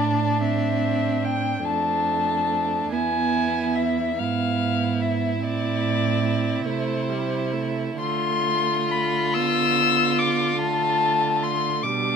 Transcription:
Already playing: cello A2, viola D4, violin D4
0.00 violin A5
0.41 viola C4, violin E5
1.24 violin G5
1.65 cello F2, viola A3, violin D4 A5
2.92 cello E2, viola B3, violin E4 G#5
3.75 violin E5
4.18 cello G#2, viola B3, violin E4 F5
5.01 violin E5
5.42 cello A2, viola C4, violin D5
6.65 cello C3, viola A3, violin C5
7.09 viola G3
7.52 viola A3
7.98 cello D3, viola A3, violin F4 C6
8.91 violin B5
9.34 viola B3, violin E6
10.18 violin D6
10.59 viola A3, violin A5
11.43 violin C6
11.83 cello B2, viola G3, violin D4 D6

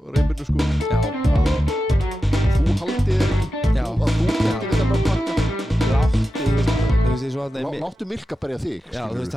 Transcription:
0.16 fingered electric bass D2, overdriven electric guitar D4, kick, closed hi-hat
0.38 closed hi-hat
0.49 fingered electric bass D2
0.59 snare, closed hi-hat
0.70 snare
0.81 overdriven electric guitar A4, closed hi-hat
0.92 fingered electric bass A1
1.03 overdriven electric guitar D4, closed hi-hat
1.14 overdriven electric guitar C4
1.24 fingered electric bass D2, overdriven electric guitar D4, kick, closed hi-hat
1.36 overdriven electric guitar F#4, kick
1.46 overdriven electric guitar C5, snare, closed hi-hat
1.57 fingered electric bass D2
1.68 overdriven electric guitar A4, snare, closed hi-hat
1.90 fingered electric bass G1, overdriven electric guitar G3, kick, closed hi-hat
2.01 overdriven electric guitar F#3, closed hi-hat
2.11 closed hi-hat
2.23 fingered electric bass G1, snare
2.33 overdriven electric guitar G3, snare, closed hi-hat
2.44 overdriven electric guitar G3, kick
2.55 kick, closed hi-hat
2.66 fingered electric bass G2, snare
2.77 closed hi-hat
2.88 overdriven electric guitar B3, snare
2.98 fingered electric bass G1, closed hi-hat
3.10 snare
3.20 overdriven electric guitar G3, snare, closed hi-hat
3.31 fingered electric bass G1, overdriven electric guitar F#3, snare
3.42 closed hi-hat
3.53 overdriven electric guitar D4
3.63 fingered electric bass A1, overdriven electric guitar A3, kick, closed hi-hat
3.85 closed hi-hat
3.96 fingered electric bass A1
4.07 snare, closed hi-hat
4.18 snare
4.29 overdriven electric guitar E4, snare, closed hi-hat
4.35 snare, closed hi-hat
4.40 fingered electric bass A2, snare, closed hi-hat
4.45 snare, closed hi-hat
4.50 overdriven electric guitar A3, closed hi-hat
4.61 overdriven electric guitar G3
4.72 fingered electric bass A1, overdriven electric guitar A3, snare, closed hi-hat
4.83 overdriven electric guitar C4
4.94 overdriven electric guitar G4, snare, closed hi-hat
5.05 fingered electric bass A1, snare, closed hi-hat
5.16 overdriven electric guitar E4
5.27 snare, closed hi-hat
5.37 fingered electric bass A1, overdriven electric guitar A3, snare, closed hi-hat
5.48 overdriven electric guitar G3
5.59 snare, closed hi-hat
5.70 fingered electric bass A1, snare
5.81 overdriven electric guitar A3, snare, closed hi-hat
5.92 overdriven electric guitar A3, kick
6.03 kick, closed hi-hat
6.14 fingered electric bass A2, snare
6.24 closed hi-hat
6.35 overdriven electric guitar D4, snare
6.46 fingered electric bass A1, overdriven electric guitar G3, closed hi-hat
6.57 snare
6.68 overdriven electric guitar E4, snare, closed hi-hat
6.79 fingered electric bass A1, overdriven electric guitar E4, snare
6.90 fingered electric bass A1, overdriven electric guitar A3, kick

